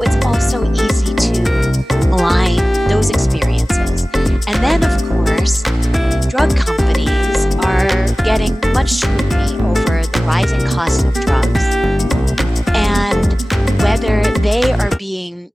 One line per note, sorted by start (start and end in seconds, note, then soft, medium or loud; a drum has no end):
0.05 0.50 G1 medium
0.05 0.27 A3 medium
0.05 0.28 C4 medium
0.05 0.28 D4 medium
0.05 0.28 G4 medium
0.05 0.20 G4 medium
0.05 kick loud
0.05 cross-stick medium
0.05 shaker medium
0.21 cross-stick medium
0.21 shaker medium
0.33 0.74 A3 medium
0.33 0.74 C4 medium
0.33 0.74 D4 medium
0.33 0.48 F4 medium
0.33 0.74 G4 loud
0.33 kick loud
0.33 shaker medium
0.50 shaker medium
0.62 0.84 A1 medium
0.78 0.98 A3 medium
0.78 0.98 C4 medium
0.78 0.98 D4 medium
0.78 0.98 G4 medium
0.78 0.88 A4 medium
0.78 shaker medium
0.89 kick medium
0.89 cross-stick medium
0.89 shaker medium
1.06 1.26 A3 medium
1.06 1.26 C4 medium
1.06 1.26 D4 medium
1.06 1.26 G4 medium
1.06 shaker medium
1.18 1.47 A#1 medium
1.18 cross-stick medium
1.18 shaker soft
1.34 shaker soft
1.45 1.81 C2 loud
1.45 1.68 A#3 medium
1.45 1.68 D4 medium
1.45 1.68 E4 medium
1.45 1.68 G4 loud
1.45 1.70 A#4 loud
1.45 kick loud
1.45 shaker medium
1.63 shaker medium
1.74 shaker medium
1.90 2.12 C2 loud
1.90 2.10 A#3 medium
1.90 2.10 D4 medium
1.90 2.10 E4 medium
1.90 2.10 G4 medium
1.90 2.00 A4 medium
1.90 cross-stick medium
1.90 shaker medium
2.02 kick medium
2.02 shaker medium
2.18 2.28 G4 medium
2.18 shaker medium
2.29 2.65 A#1 medium
2.29 2.52 A#3 medium
2.29 2.52 D4 medium
2.29 2.52 E4 medium
2.29 2.52 G4 medium
2.29 2.44 A4 medium
2.29 kick medium
2.29 shaker medium
2.46 cross-stick loud
2.46 shaker medium
2.57 2.98 A#3 medium
2.57 2.98 D4 medium
2.57 2.98 E4 medium
2.57 2.98 G4 loud
2.57 3.00 G4 loud
2.57 kick loud
2.57 shaker medium
2.74 shaker medium
2.86 3.08 G1 medium
3.02 3.22 A#3 medium
3.02 3.22 D4 medium
3.02 3.22 E4 medium
3.02 3.22 G4 medium
3.02 shaker medium
3.14 3.36 C2 loud
3.14 kick medium
3.14 cross-stick medium
3.14 shaker medium
3.30 shaker medium
3.42 3.64 A#1 medium
3.42 cross-stick medium
3.42 shaker soft
3.58 shaker soft
3.69 4.05 F1 loud
3.69 3.92 A3 medium
3.69 3.92 C4 medium
3.69 3.92 D4 medium
3.69 3.84 F4 loud
3.69 3.92 G4 loud
3.69 kick loud
3.69 shaker medium
3.87 shaker medium
3.98 shaker soft
4.14 4.36 F1 loud
4.14 4.34 A3 medium
4.14 4.34 C4 medium
4.14 4.34 D4 medium
4.14 4.34 G4 medium
4.14 4.25 A4 medium
4.14 cross-stick medium
4.14 shaker soft
4.26 kick medium
4.26 shaker medium
4.42 shaker medium
4.54 4.98 G1 loud
4.54 4.76 A3 medium
4.54 4.76 C4 medium
4.54 4.76 D4 medium
4.54 4.68 F4 medium
4.54 4.76 G4 medium
4.54 kick medium
4.54 cross-stick loud
4.54 clap medium
4.54 shaker medium
4.70 cross-stick medium
4.70 shaker medium
4.82 5.22 A3 medium
4.82 5.22 C4 medium
4.82 5.23 D4 medium
4.82 4.96 F4 medium
4.82 5.23 G4 loud
4.82 kick loud
4.82 shaker medium
4.98 shaker medium
5.10 5.32 A1 medium
5.26 5.46 A3 medium
5.26 5.46 C4 medium
5.26 5.46 D4 medium
5.26 5.46 G4 medium
5.26 5.37 A4 medium
5.26 shaker medium
5.38 kick medium
5.38 cross-stick medium
5.38 shaker medium
5.55 shaker medium
5.66 5.96 A#1 loud
5.66 cross-stick medium
5.66 clap medium
5.66 shaker soft
5.83 shaker soft
5.94 6.29 C2 loud
5.94 6.16 A#3 loud
5.94 6.16 D4 medium
5.94 6.16 E4 medium
5.94 6.18 E4 loud
5.94 6.17 G4 loud
5.94 kick loud
5.94 shaker medium
6.11 shaker medium
6.22 shaker medium
6.38 6.61 C2 loud
6.38 6.58 A#3 medium
6.38 6.59 D4 medium
6.38 6.59 E4 medium
6.38 6.59 G4 medium
6.38 6.49 G4 medium
6.38 cross-stick medium
6.38 shaker soft
6.50 kick medium
6.50 shaker medium
6.66 6.77 A4 medium
6.66 shaker soft
6.78 7.13 A#1 medium
6.78 7.01 A#3 medium
6.78 7.01 D4 medium
6.78 7.01 E4 medium
6.78 7.01 G4 medium
6.78 6.93 G4 medium
6.78 kick loud
6.78 shaker medium
6.95 cross-stick medium
6.95 shaker medium
7.06 7.47 A#3 medium
7.06 7.47 D4 medium
7.06 7.47 E4 medium
7.06 7.47 G4 loud
7.06 7.48 G4 loud
7.06 kick loud
7.06 shaker medium
7.23 shaker medium
7.35 7.57 G1 medium
7.35 cross-stick medium
7.51 7.71 A#3 medium
7.51 7.71 D4 medium
7.51 7.71 E4 medium
7.51 7.71 G4 medium
7.51 shaker medium
7.62 7.85 C2 loud
7.62 8.05 G4 medium
7.62 kick medium
7.62 cross-stick medium
7.62 shaker medium
7.79 shaker medium
7.91 8.13 A#1 medium
7.91 cross-stick medium
7.91 clap medium
8.07 shaker soft
8.18 8.54 F1 loud
8.18 8.41 A3 medium
8.18 8.41 C4 medium
8.18 8.41 D4 medium
8.18 8.33 F4 loud
8.18 8.41 G4 loud
8.18 kick loud
8.18 shaker medium
8.35 shaker medium
8.46 high conga medium
8.46 shaker medium
8.63 8.85 F1 loud
8.63 8.83 A3 medium
8.63 8.83 C4 medium
8.63 8.83 D4 medium
8.63 8.83 G4 medium
8.63 8.73 A4 medium
8.63 cross-stick medium
8.63 shaker medium
8.75 kick medium
8.75 shaker medium
8.91 high conga medium
8.91 shaker medium
9.02 9.47 G1 medium
9.02 9.25 A3 medium
9.02 9.25 C4 medium
9.02 9.25 D4 medium
9.02 9.25 G4 medium
9.02 9.17 G4 medium
9.02 kick medium
9.02 cross-stick medium
9.02 clap medium
9.02 shaker medium
9.19 cross-stick loud
9.19 high conga medium
9.19 shaker medium
9.30 9.71 A3 medium
9.30 9.71 C4 medium
9.30 9.71 D4 medium
9.30 9.45 F4 medium
9.30 9.71 G4 loud
9.30 kick loud
9.30 low conga medium
9.30 shaker medium
9.47 shaker medium
9.59 9.81 A1 medium
9.59 high conga medium
9.75 9.95 A3 medium
9.75 9.95 C4 medium
9.75 9.95 D4 medium
9.75 9.95 G4 medium
9.75 9.86 A4 medium
9.75 shaker medium
9.87 kick medium
9.87 cross-stick medium
9.87 high conga medium
9.87 low conga medium
9.87 shaker medium
10.03 shaker medium
10.15 10.45 A#1 medium
10.15 cross-stick medium
10.15 clap medium
10.15 high conga medium
10.15 low conga medium
10.15 shaker medium
10.31 shaker soft
10.43 10.78 C2 loud
10.43 10.65 A#3 medium
10.43 10.65 D4 medium
10.43 10.65 E4 medium
10.43 10.65 G4 loud
10.43 10.67 A#4 loud
10.43 kick loud
10.43 shaker medium
10.60 shaker medium
10.71 high conga medium
10.71 shaker soft
10.87 11.09 C2 loud
10.87 11.07 A#3 medium
10.87 11.07 D4 medium
10.87 11.07 E4 medium
10.87 11.07 G4 medium
10.87 10.98 A4 medium
10.87 cross-stick medium
10.87 shaker medium
10.99 kick medium
10.99 shaker medium
11.15 11.25 G4 medium
11.15 high conga medium
11.15 shaker medium
11.27 11.62 A#1 loud
11.27 11.49 A#3 medium
11.27 11.49 D4 medium
11.27 11.49 E4 medium
11.27 11.49 G4 medium
11.27 11.41 A4 medium
11.27 kick loud
11.27 shaker medium
11.43 cross-stick medium
11.43 high conga medium
11.43 shaker medium
11.55 11.95 A#3 loud
11.55 11.95 D4 medium
11.55 11.96 E4 medium
11.55 11.96 G4 loud
11.55 11.97 G4 loud
11.55 kick loud
11.55 low conga medium
11.55 shaker medium
11.71 shaker medium
11.83 12.05 G1 medium
11.83 high conga medium
11.99 12.19 A#3 medium
11.99 12.19 D4 medium
11.99 12.19 E4 medium
11.99 12.19 G4 medium
11.99 shaker medium
12.11 12.33 C2 loud
12.11 kick medium
12.11 cross-stick medium
12.11 high conga medium
12.11 low conga medium
12.11 shaker medium
12.28 shaker medium
12.39 12.61 A#1 loud
12.39 cross-stick medium
12.39 clap medium
12.39 high conga medium
12.39 low conga medium
12.39 shaker medium
12.56 shaker soft
12.67 13.02 F1 loud
12.67 12.89 A3 medium
12.67 12.89 C4 medium
12.67 12.89 D4 medium
12.67 12.81 F4 loud
12.67 12.89 G4 loud
12.67 kick loud
12.67 shaker medium
12.84 shaker medium
12.95 high conga medium
12.95 shaker soft
13.11 13.34 F1 loud
13.11 13.31 A3 medium
13.11 13.31 C4 medium
13.11 13.32 D4 medium
13.11 13.32 G4 medium
13.11 13.22 A4 medium
13.11 cross-stick medium
13.11 shaker soft
13.23 kick medium
13.23 shaker medium
13.39 high conga medium
13.39 shaker medium
13.51 13.96 G1 loud
13.51 13.73 A3 medium
13.51 13.73 C4 medium
13.51 13.74 D4 medium
13.51 13.74 G4 medium
13.51 13.65 G4 medium
13.51 kick medium
13.51 cross-stick medium
13.51 clap medium
13.51 shaker medium
13.67 cross-stick medium
13.67 high conga medium
13.67 shaker medium
13.79 14.20 A3 medium
13.79 14.20 C4 medium
13.79 14.20 D4 medium
13.79 13.94 F4 medium
13.79 14.20 G4 loud
13.79 kick loud
13.79 low conga medium
13.79 shaker medium
13.96 shaker medium
14.08 14.30 A1 medium
14.08 high conga medium
14.23 14.43 A3 medium
14.23 14.44 C4 medium
14.23 14.44 D4 medium
14.23 14.44 G4 medium
14.23 14.34 A4 medium
14.23 shaker medium
14.35 kick medium
14.35 cross-stick medium
14.35 high conga medium
14.35 low conga medium
14.35 shaker medium
14.52 shaker medium
14.63 14.86 A#1 medium
14.63 cross-stick medium
14.63 clap medium
14.63 high conga medium
14.63 low conga medium
14.63 shaker medium
14.80 shaker soft
14.91 14.99 C2 loud
14.91 14.99 A#3 medium
14.91 14.99 D4 medium
14.91 14.99 E4 medium
14.91 14.99 G4 loud
14.91 14.99 A#4 loud
14.91 kick loud
14.91 shaker medium